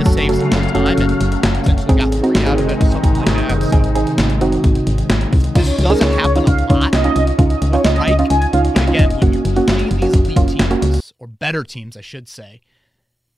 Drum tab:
CC |----------------|----------------|----------------|x---------------|
HH |xxxxxxxxxxxxxxxx|xxxxxxxxxxxxxxxx|xxxxxxxxxxxxxxox|xxxxxxxxxxxxxxxx|
SD |----o-------o---|----o-------o---|----o-------o---|----o-------o---|
BD |o-------------o-|o-------o-o-----|o-------o-----o-|o-------o-o-----|

CC |----------------|----------------|
HH |xxxxxxxxxxxxxxxx|xxxxxxxxxxxxxxxx|
SD |----o-------o---|----o-------o---|
BD |o-------------o-|o-------o-o-----|